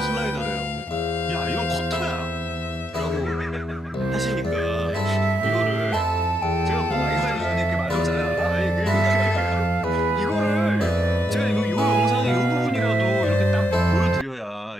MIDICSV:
0, 0, Header, 1, 5, 480
1, 0, Start_track
1, 0, Key_signature, 0, "minor"
1, 0, Tempo, 1016949
1, 424, Time_signature, 3, 2, 24, 8
1, 1863, Tempo, 988468
1, 2823, Tempo, 972447
1, 6913, End_track
2, 0, Start_track
2, 0, Title_t, "Flute"
2, 0, Program_c, 0, 73
2, 0, Note_on_c, 0, 71, 72
2, 280, Note_off_c, 0, 71, 0
2, 425, Note_on_c, 0, 72, 70
2, 1608, Note_off_c, 0, 72, 0
2, 1866, Note_on_c, 0, 72, 85
2, 2089, Note_off_c, 0, 72, 0
2, 2104, Note_on_c, 0, 74, 83
2, 2342, Note_on_c, 0, 76, 92
2, 2349, Note_off_c, 0, 74, 0
2, 2824, Note_on_c, 0, 81, 89
2, 2831, Note_off_c, 0, 76, 0
2, 3067, Note_on_c, 0, 79, 86
2, 3074, Note_off_c, 0, 81, 0
2, 3308, Note_on_c, 0, 77, 91
2, 3315, Note_off_c, 0, 79, 0
2, 3550, Note_off_c, 0, 77, 0
2, 3554, Note_on_c, 0, 76, 90
2, 3791, Note_on_c, 0, 74, 101
2, 3798, Note_off_c, 0, 76, 0
2, 4269, Note_off_c, 0, 74, 0
2, 4272, Note_on_c, 0, 76, 102
2, 4507, Note_off_c, 0, 76, 0
2, 4515, Note_on_c, 0, 77, 82
2, 4754, Note_on_c, 0, 71, 93
2, 4761, Note_off_c, 0, 77, 0
2, 4991, Note_on_c, 0, 72, 92
2, 4999, Note_off_c, 0, 71, 0
2, 5230, Note_on_c, 0, 74, 93
2, 5238, Note_off_c, 0, 72, 0
2, 5574, Note_off_c, 0, 74, 0
2, 5712, Note_on_c, 0, 80, 96
2, 5933, Note_off_c, 0, 80, 0
2, 5954, Note_on_c, 0, 77, 92
2, 6190, Note_on_c, 0, 76, 90
2, 6197, Note_off_c, 0, 77, 0
2, 6431, Note_on_c, 0, 74, 98
2, 6439, Note_off_c, 0, 76, 0
2, 6667, Note_on_c, 0, 72, 95
2, 6674, Note_off_c, 0, 74, 0
2, 6913, Note_off_c, 0, 72, 0
2, 6913, End_track
3, 0, Start_track
3, 0, Title_t, "Violin"
3, 0, Program_c, 1, 40
3, 0, Note_on_c, 1, 79, 83
3, 182, Note_off_c, 1, 79, 0
3, 184, Note_on_c, 1, 77, 85
3, 421, Note_off_c, 1, 77, 0
3, 422, Note_on_c, 1, 77, 96
3, 911, Note_on_c, 1, 76, 76
3, 918, Note_off_c, 1, 77, 0
3, 1629, Note_off_c, 1, 76, 0
3, 2345, Note_on_c, 1, 69, 75
3, 2567, Note_off_c, 1, 69, 0
3, 2579, Note_on_c, 1, 67, 68
3, 2821, Note_on_c, 1, 69, 90
3, 2828, Note_off_c, 1, 67, 0
3, 3791, Note_off_c, 1, 69, 0
3, 3796, Note_on_c, 1, 65, 80
3, 4035, Note_on_c, 1, 69, 78
3, 4043, Note_off_c, 1, 65, 0
3, 4753, Note_on_c, 1, 68, 71
3, 4761, Note_off_c, 1, 69, 0
3, 5228, Note_off_c, 1, 68, 0
3, 5231, Note_on_c, 1, 71, 97
3, 6168, Note_off_c, 1, 71, 0
3, 6188, Note_on_c, 1, 72, 97
3, 6672, Note_on_c, 1, 69, 85
3, 6679, Note_off_c, 1, 72, 0
3, 6910, Note_off_c, 1, 69, 0
3, 6913, End_track
4, 0, Start_track
4, 0, Title_t, "Harpsichord"
4, 0, Program_c, 2, 6
4, 0, Note_on_c, 2, 38, 60
4, 0, Note_on_c, 2, 59, 43
4, 0, Note_on_c, 2, 65, 42
4, 0, Note_on_c, 2, 71, 44
4, 295, Note_off_c, 2, 59, 0
4, 296, Note_off_c, 2, 65, 0
4, 297, Note_off_c, 2, 71, 0
4, 406, Note_off_c, 2, 38, 0
4, 429, Note_on_c, 2, 40, 49
4, 906, Note_on_c, 2, 60, 43
4, 906, Note_on_c, 2, 64, 42
4, 910, Note_on_c, 2, 69, 43
4, 1251, Note_off_c, 2, 64, 0
4, 1252, Note_off_c, 2, 60, 0
4, 1254, Note_off_c, 2, 69, 0
4, 1370, Note_off_c, 2, 40, 0
4, 1390, Note_on_c, 2, 59, 33
4, 1391, Note_on_c, 2, 40, 43
4, 1394, Note_on_c, 2, 64, 38
4, 1394, Note_on_c, 2, 68, 35
4, 1752, Note_off_c, 2, 40, 0
4, 1847, Note_off_c, 2, 59, 0
4, 1849, Note_off_c, 2, 64, 0
4, 1849, Note_off_c, 2, 68, 0
4, 1861, Note_on_c, 2, 36, 59
4, 2084, Note_off_c, 2, 36, 0
4, 2106, Note_on_c, 2, 40, 53
4, 2326, Note_off_c, 2, 40, 0
4, 2348, Note_on_c, 2, 43, 54
4, 2349, Note_on_c, 2, 60, 46
4, 2353, Note_on_c, 2, 69, 54
4, 2354, Note_on_c, 2, 64, 45
4, 2567, Note_off_c, 2, 43, 0
4, 2585, Note_on_c, 2, 45, 54
4, 2693, Note_off_c, 2, 60, 0
4, 2695, Note_off_c, 2, 69, 0
4, 2696, Note_off_c, 2, 64, 0
4, 2805, Note_off_c, 2, 45, 0
4, 2827, Note_on_c, 2, 41, 54
4, 2828, Note_on_c, 2, 60, 49
4, 2830, Note_on_c, 2, 64, 47
4, 2831, Note_on_c, 2, 69, 51
4, 3049, Note_off_c, 2, 41, 0
4, 3072, Note_on_c, 2, 40, 50
4, 3176, Note_off_c, 2, 60, 0
4, 3178, Note_off_c, 2, 64, 0
4, 3178, Note_off_c, 2, 69, 0
4, 3292, Note_off_c, 2, 40, 0
4, 3317, Note_on_c, 2, 38, 62
4, 3535, Note_off_c, 2, 38, 0
4, 3553, Note_on_c, 2, 41, 55
4, 3774, Note_off_c, 2, 41, 0
4, 3800, Note_on_c, 2, 40, 62
4, 3800, Note_on_c, 2, 59, 47
4, 3800, Note_on_c, 2, 65, 50
4, 3802, Note_on_c, 2, 71, 55
4, 4017, Note_off_c, 2, 40, 0
4, 4034, Note_on_c, 2, 41, 57
4, 4143, Note_off_c, 2, 59, 0
4, 4143, Note_off_c, 2, 65, 0
4, 4144, Note_off_c, 2, 71, 0
4, 4253, Note_off_c, 2, 41, 0
4, 4273, Note_on_c, 2, 43, 62
4, 4274, Note_on_c, 2, 59, 51
4, 4275, Note_on_c, 2, 65, 45
4, 4277, Note_on_c, 2, 71, 51
4, 4493, Note_off_c, 2, 43, 0
4, 4516, Note_on_c, 2, 41, 60
4, 4618, Note_off_c, 2, 59, 0
4, 4619, Note_off_c, 2, 65, 0
4, 4621, Note_off_c, 2, 71, 0
4, 4734, Note_off_c, 2, 41, 0
4, 4756, Note_on_c, 2, 40, 68
4, 4974, Note_off_c, 2, 40, 0
4, 4993, Note_on_c, 2, 44, 62
4, 5212, Note_off_c, 2, 44, 0
4, 5234, Note_on_c, 2, 41, 64
4, 5235, Note_on_c, 2, 59, 53
4, 5236, Note_on_c, 2, 64, 57
4, 5237, Note_on_c, 2, 68, 57
4, 5453, Note_off_c, 2, 41, 0
4, 5473, Note_on_c, 2, 44, 60
4, 5578, Note_off_c, 2, 59, 0
4, 5579, Note_off_c, 2, 64, 0
4, 5580, Note_off_c, 2, 68, 0
4, 5691, Note_off_c, 2, 44, 0
4, 5713, Note_on_c, 2, 45, 61
4, 5713, Note_on_c, 2, 59, 54
4, 5714, Note_on_c, 2, 64, 50
4, 5716, Note_on_c, 2, 68, 55
4, 5930, Note_off_c, 2, 45, 0
4, 5949, Note_on_c, 2, 47, 65
4, 6056, Note_off_c, 2, 59, 0
4, 6057, Note_off_c, 2, 64, 0
4, 6058, Note_off_c, 2, 68, 0
4, 6169, Note_off_c, 2, 47, 0
4, 6196, Note_on_c, 2, 45, 67
4, 6412, Note_off_c, 2, 45, 0
4, 6431, Note_on_c, 2, 43, 57
4, 6649, Note_off_c, 2, 43, 0
4, 6675, Note_on_c, 2, 41, 63
4, 6676, Note_on_c, 2, 60, 57
4, 6677, Note_on_c, 2, 64, 56
4, 6677, Note_on_c, 2, 69, 57
4, 6889, Note_off_c, 2, 41, 0
4, 6913, Note_off_c, 2, 60, 0
4, 6913, Note_off_c, 2, 64, 0
4, 6913, Note_off_c, 2, 69, 0
4, 6913, End_track
5, 0, Start_track
5, 0, Title_t, "Cello"
5, 0, Program_c, 3, 42
5, 0, Note_on_c, 3, 38, 67
5, 406, Note_off_c, 3, 38, 0
5, 426, Note_on_c, 3, 40, 56
5, 1368, Note_off_c, 3, 40, 0
5, 1386, Note_on_c, 3, 40, 63
5, 1761, Note_off_c, 3, 40, 0
5, 1864, Note_on_c, 3, 36, 67
5, 2105, Note_on_c, 3, 40, 63
5, 2112, Note_off_c, 3, 36, 0
5, 2342, Note_off_c, 3, 40, 0
5, 2345, Note_on_c, 3, 43, 74
5, 2579, Note_off_c, 3, 43, 0
5, 2584, Note_on_c, 3, 45, 65
5, 2825, Note_on_c, 3, 41, 72
5, 2832, Note_off_c, 3, 45, 0
5, 3063, Note_off_c, 3, 41, 0
5, 3066, Note_on_c, 3, 40, 68
5, 3305, Note_off_c, 3, 40, 0
5, 3312, Note_on_c, 3, 38, 73
5, 3548, Note_off_c, 3, 38, 0
5, 3553, Note_on_c, 3, 41, 66
5, 3788, Note_off_c, 3, 41, 0
5, 3794, Note_on_c, 3, 40, 70
5, 4029, Note_off_c, 3, 40, 0
5, 4032, Note_on_c, 3, 41, 75
5, 4271, Note_on_c, 3, 43, 74
5, 4279, Note_off_c, 3, 41, 0
5, 4512, Note_on_c, 3, 41, 76
5, 4519, Note_off_c, 3, 43, 0
5, 4752, Note_off_c, 3, 41, 0
5, 4754, Note_on_c, 3, 40, 67
5, 4988, Note_off_c, 3, 40, 0
5, 4991, Note_on_c, 3, 44, 75
5, 5234, Note_on_c, 3, 41, 78
5, 5241, Note_off_c, 3, 44, 0
5, 5467, Note_off_c, 3, 41, 0
5, 5470, Note_on_c, 3, 44, 78
5, 5704, Note_off_c, 3, 44, 0
5, 5708, Note_on_c, 3, 45, 85
5, 5948, Note_on_c, 3, 47, 76
5, 5955, Note_off_c, 3, 45, 0
5, 6183, Note_off_c, 3, 47, 0
5, 6186, Note_on_c, 3, 45, 78
5, 6422, Note_off_c, 3, 45, 0
5, 6427, Note_on_c, 3, 43, 82
5, 6662, Note_off_c, 3, 43, 0
5, 6666, Note_on_c, 3, 41, 86
5, 6899, Note_off_c, 3, 41, 0
5, 6913, End_track
0, 0, End_of_file